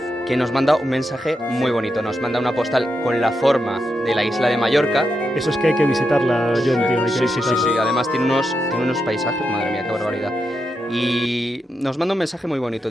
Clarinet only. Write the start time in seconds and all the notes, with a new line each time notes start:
0.00 C5
0.21 F5
0.45 C5
0.68 F5
0.92 C5
1.15 F5
1.39 A#4
2.06 A4
2.73 F4
4.75 F#4
5.42 F4
6.75 D#4
7.39 D#4
10.05 F4
10.76 F4